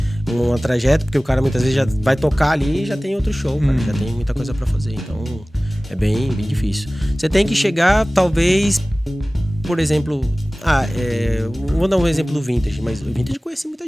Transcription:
0.00 0.22 G#1 loud
0.27 snare medium
0.27 closed hi-hat medium
0.42 0.66 D#2 medium
0.42 snare soft
0.57 closed hi-hat medium
0.85 1.10 G#1 medium
0.85 kick medium
0.85 closed hi-hat medium
0.99 closed hi-hat soft
1.14 closed hi-hat medium
1.29 1.67 G#1 medium
1.29 kick medium
1.44 snare medium
1.44 closed hi-hat soft
1.59 snare medium
1.73 2.10 G#2 medium
1.73 closed hi-hat medium
1.88 kick medium
2.03 closed hi-hat medium
2.17 2.30 C#2 medium
2.17 closed hi-hat soft
2.31 2.44 C#2 loud
2.31 kick loud
2.31 closed hi-hat medium
2.61 muted fingered electric bass stroke soft
2.61 kick medium
2.61 snare medium
2.61 closed hi-hat medium
2.75 3.00 C#3 loud
2.75 closed hi-hat medium
2.90 closed hi-hat medium
3.19 3.57 C#2 medium
3.19 kick medium
3.19 open hi-hat medium
3.48 closed hi-hat medium
3.63 3.88 C#2 medium
3.63 kick medium
3.78 snare medium
3.78 closed hi-hat medium
3.93 4.18 G#1 medium
3.93 snare medium
3.93 closed hi-hat medium
4.07 closed hi-hat medium
4.22 kick medium
4.36 4.49 C#3 medium
4.36 closed hi-hat medium
4.52 kick medium
4.52 snare soft
4.66 4.91 G#1 loud
4.66 kick loud
4.66 closed hi-hat medium
4.97 snare medium
4.97 closed hi-hat medium
5.10 5.35 D#2 medium
5.26 closed hi-hat medium
5.55 5.79 G#1 medium
5.55 kick medium
5.55 closed hi-hat medium
5.71 closed hi-hat soft
5.84 closed hi-hat medium
5.99 6.36 G#1 medium
5.99 kick medium
6.14 snare medium
6.14 closed hi-hat medium
6.29 snare medium
6.42 6.79 G#2 medium
6.42 closed hi-hat medium
6.57 kick medium
6.72 closed hi-hat soft
6.85 6.98 C#2 medium
6.85 closed hi-hat medium
7.01 7.14 C#2 loud
7.01 kick medium
7.01 closed hi-hat medium
7.30 muted fingered electric bass stroke soft
7.30 kick medium
7.30 snare medium
7.30 closed hi-hat medium
7.45 7.70 C#3 loud
7.45 snare soft
7.45 closed hi-hat medium
7.60 closed hi-hat medium
7.89 8.26 C#2 medium
7.89 kick medium
7.89 open hi-hat medium
8.19 snare soft
8.19 closed hi-hat medium
8.33 8.58 C#2 medium
8.33 kick medium
8.48 snare medium
8.48 closed hi-hat medium
8.62 8.87 G#1 medium
8.62 snare medium
8.62 closed hi-hat medium
8.78 closed hi-hat medium
8.92 kick medium
9.06 9.19 C#3 medium
9.06 closed hi-hat medium
9.21 kick medium
9.21 snare soft
9.35 9.60 G#1 loud
9.35 kick loud
9.35 closed hi-hat medium
9.64 snare medium
9.64 closed hi-hat medium
9.80 10.04 D#2 medium
9.80 snare soft
9.93 closed hi-hat medium
10.22 10.48 G#1 medium
10.22 kick medium
10.22 closed hi-hat medium
10.38 closed hi-hat soft
10.52 snare soft
10.52 closed hi-hat medium
10.67 11.04 G#1 medium
10.67 kick medium
10.81 snare medium
10.81 closed hi-hat medium
10.96 snare medium
11.10 11.48 G#2 medium
11.10 closed hi-hat medium
11.25 kick medium
11.39 closed hi-hat soft
11.54 11.67 C#2 medium
11.54 closed hi-hat soft
11.68 11.81 C#2 loud
11.68 kick medium
11.68 closed hi-hat medium
11.97 muted fingered electric bass stroke soft
11.97 kick medium
11.97 snare medium
11.97 closed hi-hat medium
12.13 12.38 C#3 loud
12.13 snare soft
12.13 closed hi-hat medium
12.27 closed hi-hat medium
12.56 12.94 C#2 medium
12.56 kick medium
12.56 open hi-hat medium
12.87 snare soft
13.01 13.26 C#2 medium
13.16 mid tom medium
13.30 13.34 G#1 medium
13.30 mid tom medium

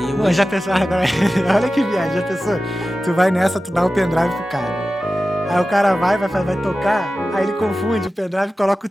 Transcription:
0.00 0.37 B1 medium
0.00 1.11 B3 medium
0.00 0.26 G#4 medium
0.23 0.45 F#3 medium
0.23 0.45 B3 medium
0.23 0.45 D#4 medium
0.23 0.91 F#4 medium
0.67 0.96 D#2 medium
0.67 0.88 F#3 medium
0.67 0.88 B3 medium
0.67 0.89 D#4 medium
1.09 1.67 A#1 loud
1.09 2.40 C#4 loud
1.09 1.52 A#4 medium
1.53 1.74 F#3 medium
1.53 1.75 A#3 medium
1.53 1.75 C#4 medium
1.53 1.80 A#4 medium
1.79 2.00 B4 medium
1.97 2.26 A#1 medium
1.97 2.18 F#3 medium
1.97 2.18 A#3 medium
1.97 2.19 C#4 medium
1.97 2.44 C#5 medium
2.40 2.98 A#1 medium
2.40 3.48 D#4 medium
2.40 2.84 F#4 medium
2.83 3.05 F#3 medium
2.83 3.05 A#3 medium
2.83 3.06 D#4 medium
2.83 3.27 A#4 medium
3.27 3.58 F#2 medium
3.27 3.50 F#3 medium
3.27 3.50 A#3 medium
3.27 3.50 D#4 medium
3.27 3.59 A#4 medium
3.72 4.29 B1 medium
3.72 4.16 D4 medium
3.72 4.14 B4 medium
4.15 4.36 F#3 medium
4.15 4.37 B3 soft
4.15 4.37 D4 medium
4.15 5.03 F#4 medium
4.15 4.39 B4 medium
4.38 4.60 C#5 medium
4.58 4.87 A#1 medium
4.58 4.80 F#3 medium
4.58 4.80 B3 medium
4.58 4.81 D4 medium
4.58 5.02 D5 medium
5.01 5.58 G#1 loud
5.01 5.89 F4 medium
5.01 5.44 D#5 loud
5.44 5.65 G#3 medium
5.44 5.66 B3 medium
5.44 5.66 D#4 medium
5.44 5.87 C#5 loud
5.86 6.16 B1 medium
5.86 6.08 G#3 medium
5.86 6.08 B3 medium
5.86 6.28 D#4 medium
5.86 6.09 D#4 medium
5.86 6.20 B4 medium
6.29 6.87 C#2 loud
6.29 7.62 C#4 medium
6.29 6.41 G#4 medium
6.54 6.73 A#4 medium
6.73 6.94 G#3 medium
6.73 6.94 C#4 soft
6.73 6.94 F4 medium
6.73 7.18 B4 medium
7.16 7.45 F2 medium
7.16 7.37 G#3 medium
7.16 7.38 C#4 medium
7.16 7.38 F4 medium
7.16 7.63 G#4 medium
7.60 8.07 F#2 medium
7.60 8.06 D#4 medium
7.60 8.07 F#4 medium
8.02 8.07 A#3 medium
8.02 8.07 C#4 medium
8.02 8.07 F#4 medium

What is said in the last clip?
E Mano, hoje, já pensou agora? Olha que viagem, já pensou? Tu vai nessa, tu dá o pendrive pro cara. Aí o cara vai, vai, vai, vai tocar, aí ele confunde o pendrive coloca o